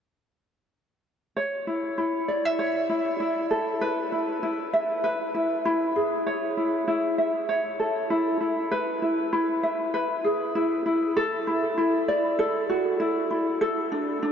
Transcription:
1.36 2.58 C#5 medium
1.67 1.98 E4 soft
1.98 2.90 E4 medium
2.28 2.45 D5 medium
2.45 3.50 E5 soft
2.59 3.81 C#5 medium
2.90 3.20 E4 medium
3.20 4.12 E4 medium
3.51 3.88 A4 medium
3.81 5.03 B4 medium
4.12 4.42 E4 soft
4.43 5.34 E4 medium
4.73 7.18 E5 medium
5.04 6.26 B4 medium
5.35 5.65 E4 medium
5.65 6.57 E4 medium
5.96 6.33 G#4 medium
6.27 7.48 C#5 medium
6.57 6.87 E4 medium
6.88 8.10 E4 medium
7.18 7.79 E5 medium
7.49 8.71 C#5 medium
7.80 8.78 A4 medium
8.10 8.40 E4 medium
8.41 9.02 E4 medium
8.71 9.93 B4 medium
9.02 9.33 E4 soft
9.33 10.24 E4 medium
9.63 12.08 E5 medium
9.94 11.16 B4 medium
10.24 11.23 G#4 medium
10.55 10.85 E4 medium
10.86 11.47 E4 medium
11.17 12.39 A4 medium
11.47 11.76 E4 medium
11.78 12.99 E4 medium
12.08 14.31 D5 medium
12.39 12.69 A4 medium
12.69 12.99 F#4 medium
13.00 13.29 E4 medium
13.31 13.68 E4 medium
13.61 14.31 A4 medium
13.92 14.21 D4 medium
14.23 14.31 D4 medium

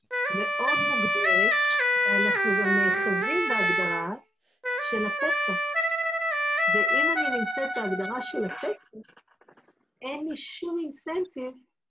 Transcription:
0.12 0.27 B4 medium
0.26 0.67 D5 medium
0.68 1.26 D5 medium
1.25 1.53 E5 medium
1.52 1.81 D5 medium
1.80 2.38 B4 medium
2.36 2.67 G4 medium
2.65 2.95 F#4 medium
2.94 3.24 G4 medium
3.23 3.50 A4 medium
3.50 4.03 A4 medium
4.65 4.80 B4 medium
4.79 5.19 D5 medium
5.19 5.72 D5 medium
5.75 5.82 E5 medium
5.82 5.89 E5 medium
5.90 5.96 E5 medium
5.97 6.03 E5 medium
6.03 6.11 E5 medium
6.12 6.19 E5 medium
6.19 6.33 E5 medium
6.32 6.60 D5 medium
6.58 6.86 E5 medium
6.87 7.14 E5 medium
7.16 7.23 F#5 medium
7.23 7.30 F#5 medium
7.31 7.36 F#5 medium
7.37 7.45 F#5 soft
7.46 7.52 F#5 medium
7.53 7.60 F#5 medium
7.61 7.67 F#5 medium
7.68 7.73 F#5 medium
7.74 7.82 F#5 medium
7.82 7.88 F#5 medium
7.89 7.97 F#5 medium
7.98 8.02 F#5 medium
8.03 8.12 F#5 medium
8.13 8.18 F#5 medium
8.19 8.24 F#5 medium
8.25 8.33 F#5 soft
8.33 8.40 F#5 medium
8.41 8.48 F#5 medium
8.49 8.56 F#5 medium
8.56 8.63 F#5 medium
8.63 8.72 F#5 medium

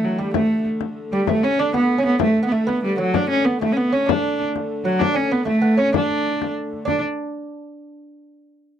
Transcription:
0.00 3.15 D3 medium
0.00 0.19 A3 medium
0.00 3.15 A3 medium
0.04 0.21 F#3 medium
0.18 0.35 G3 medium
0.18 0.34 G3 medium
0.18 frame drum soft
0.34 0.67 A3 medium
0.34 frame drum medium
0.65 frame drum soft
0.81 frame drum medium
1.12 1.27 G3 medium
1.12 1.28 G3 medium
1.12 frame drum soft
1.27 1.44 A3 medium
1.27 1.45 A3 medium
1.27 frame drum medium
1.44 1.61 C#4 loud
1.44 1.58 C#4 medium
1.59 1.75 D4 medium
1.59 frame drum soft
1.74 1.96 B3 medium
1.74 2.01 B3 medium
1.74 frame drum medium
1.98 2.19 C#4 medium
1.98 2.05 C#4 medium
2.05 2.20 B3 medium
2.05 frame drum soft
2.19 2.42 A3 medium
2.19 2.43 A3 medium
2.19 frame drum medium
2.37 frame drum soft
2.43 2.51 B3 medium
2.43 2.54 B3 medium
2.52 2.66 A3 medium
2.52 2.69 A3 medium
2.52 frame drum soft
2.67 2.99 B3 medium
2.67 2.83 B3 medium
2.67 frame drum medium
2.84 2.98 G3 medium
2.98 3.14 F#3 medium
2.98 3.16 F#3 medium
3.14 6.90 D3 medium
3.14 6.90 A3 medium
3.14 3.46 D4 medium
3.14 3.30 D4 medium
3.14 frame drum medium
3.30 3.47 C#4 medium
3.44 3.61 B3 medium
3.44 frame drum soft
3.61 3.76 A3 medium
3.61 3.74 A3 medium
3.61 frame drum medium
3.73 3.92 B3 medium
3.73 3.79 C#4 medium
3.77 3.94 B3 medium
3.92 4.08 C#4 medium
3.92 4.11 C#4 medium
3.92 frame drum soft
4.06 4.39 D4 medium
4.06 4.43 D4 medium
4.06 frame drum loud
4.41 frame drum soft
4.56 frame drum medium
4.85 5.01 F#3 medium
4.85 frame drum soft
5.00 5.17 D4 loud
5.00 5.17 D4 medium
5.00 frame drum medium
5.14 5.31 C#4 medium
5.14 5.34 C#4 medium
5.31 5.45 B3 medium
5.31 5.47 B3 medium
5.31 frame drum soft
5.45 5.61 A3 medium
5.45 5.80 A3 medium
5.45 frame drum medium
5.61 5.77 B3 medium
5.77 5.94 C#4 medium
5.77 frame drum soft
5.93 6.51 D4 medium
5.93 6.53 D4 medium
5.93 frame drum medium
6.10 frame drum soft
6.42 frame drum medium
6.73 frame drum soft
6.85 7.00 D4 medium
6.85 7.02 D4 medium
6.85 frame drum medium

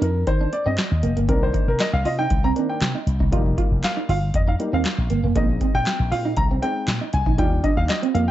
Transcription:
0.01 0.23 F2 loud
0.01 0.10 D#4 medium
0.01 0.28 A#4 medium
0.01 closed hi-hat medium
0.27 0.49 D#3 loud
0.27 0.53 C5 loud
0.27 kick loud
0.27 closed hi-hat medium
0.41 0.48 D4 medium
0.53 0.67 D5 medium
0.53 muted clean electric guitar stroke soft
0.53 closed hi-hat medium
0.66 0.76 G2 medium
0.66 0.73 C4 medium
0.66 1.13 D#5 medium
0.78 muted clean electric guitar stroke soft
0.78 snare loud
0.78 clap medium
0.78 closed hi-hat medium
0.92 1.02 D#2 medium
1.03 1.15 F1 medium
1.03 1.12 A#3 medium
1.03 closed hi-hat medium
1.17 1.27 G1 medium
1.17 1.24 A#3 medium
1.17 closed hi-hat medium
1.28 1.50 C2 loud
1.28 2.54 D#3 medium
1.28 2.55 A#3 medium
1.28 1.37 C4 loud
1.28 2.55 D4 medium
1.28 1.43 A#4 medium
1.28 kick loud
1.28 closed hi-hat medium
1.42 1.69 C5 medium
1.42 muted clean electric guitar stroke soft
1.54 1.62 D#4 medium
1.54 kick loud
1.54 closed hi-hat medium
1.68 1.78 C3 medium
1.68 1.80 A#4 medium
1.79 1.94 D#5 loud
1.79 muted clean electric guitar stroke soft
1.79 snare loud
1.79 clap medium
1.79 closed hi-hat loud
1.93 2.03 C2 medium
1.93 2.06 F5 medium
2.05 2.27 C3 loud
2.05 2.14 F4 medium
2.05 2.19 D#5 medium
2.05 open hi-hat medium
2.19 2.26 D#4 medium
2.19 2.45 G5 loud
2.30 2.52 C2 loud
2.30 muted clean electric guitar stroke soft
2.30 kick loud
2.30 closed hi-hat medium
2.44 2.52 C4 medium
2.44 2.50 A#5 loud
2.56 2.79 D#3 soft
2.56 2.79 A#3 soft
2.56 2.65 C4 medium
2.56 2.79 D4 medium
2.56 closed hi-hat medium
2.69 3.17 G5 medium
2.81 2.93 C3 loud
2.81 snare loud
2.81 clap medium
2.81 closed hi-hat medium
2.95 3.02 D#4 medium
3.07 3.18 C2 medium
3.07 muted clean electric guitar stroke soft
3.07 closed hi-hat medium
3.20 3.30 C2 loud
3.20 3.28 D#4 medium
3.20 kick medium
3.32 3.54 F1 loud
3.32 4.04 G3 medium
3.32 4.05 A#3 medium
3.32 4.05 D#4 medium
3.32 3.41 F4 loud
3.32 kick loud
3.32 closed hi-hat medium
3.46 muted clean electric guitar stroke soft
3.58 3.66 F4 medium
3.58 kick loud
3.58 closed hi-hat medium
3.71 3.81 F1 medium
3.84 4.08 F5 medium
3.84 muted clean electric guitar stroke soft
3.84 snare medium
3.84 clap medium
3.84 closed hi-hat loud
3.97 4.04 D#4 medium
4.09 4.30 G1 loud
4.09 4.17 F4 medium
4.09 4.35 F5 medium
4.09 open hi-hat medium
4.34 4.55 F2 loud
4.34 4.40 D#5 medium
4.34 kick loud
4.34 closed hi-hat loud
4.48 4.55 D#4 medium
4.48 4.54 F5 medium
4.59 4.82 G3 medium
4.59 4.83 A#3 soft
4.59 4.83 D#4 medium
4.59 muted clean electric guitar stroke soft
4.59 closed hi-hat medium
4.73 4.83 D#2 medium
4.73 4.81 C4 medium
4.73 5.21 F5 medium
4.85 muted clean electric guitar stroke soft
4.85 snare loud
4.85 clap medium
4.85 closed hi-hat medium
4.98 5.08 A#1 medium
5.10 5.22 G1 medium
5.10 5.19 A#3 medium
5.10 closed hi-hat medium
5.24 5.34 F1 loud
5.24 5.31 A#3 medium
5.35 5.57 A#1 loud
5.35 6.60 G#3 medium
5.35 5.44 A#3 loud
5.35 6.61 C4 medium
5.35 6.61 D#4 medium
5.35 5.76 D#5 medium
5.35 kick loud
5.35 closed hi-hat medium
5.49 muted clean electric guitar stroke soft
5.61 5.70 C4 medium
5.61 kick medium
5.61 closed hi-hat medium
5.75 5.85 A#2 medium
5.75 6.09 G5 loud
5.86 muted clean electric guitar stroke soft
5.86 snare loud
5.86 clap medium
5.86 closed hi-hat loud
6.00 6.10 A#1 medium
6.12 6.33 A#2 loud
6.12 6.20 F4 medium
6.12 6.38 F5 medium
6.12 open hi-hat medium
6.25 6.33 D#4 medium
6.37 6.59 C2 loud
6.37 6.43 A#5 loud
6.37 muted clean electric guitar stroke medium
6.37 kick loud
6.37 closed hi-hat medium
6.51 6.58 C4 medium
6.62 6.85 G#3 medium
6.62 6.85 C4 soft
6.62 6.71 C4 medium
6.62 6.86 D#4 medium
6.62 7.15 G5 loud
6.62 closed hi-hat medium
6.88 6.99 A#2 medium
6.88 snare loud
6.88 clap medium
6.88 closed hi-hat medium
7.01 7.09 D#4 medium
7.13 7.25 C2 medium
7.13 7.40 G#5 loud
7.13 muted clean electric guitar stroke medium
7.13 closed hi-hat medium
7.26 7.37 A#1 loud
7.26 7.34 D#4 medium
7.26 kick medium
7.38 7.60 D#2 loud
7.38 8.31 G3 medium
7.38 8.31 D4 medium
7.38 7.47 D#4 loud
7.38 8.31 F4 medium
7.38 7.63 G5 loud
7.38 kick loud
7.38 closed hi-hat medium
7.52 muted clean electric guitar stroke soft
7.64 7.72 D4 medium
7.64 7.78 D#5 medium
7.64 kick loud
7.64 closed hi-hat medium
7.77 7.87 D#2 loud
7.77 7.89 F5 medium
7.89 8.16 D#5 medium
7.89 muted clean electric guitar stroke soft
7.89 snare loud
7.89 clap medium
7.89 closed hi-hat loud
8.03 8.10 C4 medium
8.03 closed hi-hat medium
8.15 8.31 F2 medium
8.15 8.23 A#3 medium
8.15 8.29 F5 medium
8.15 closed hi-hat medium

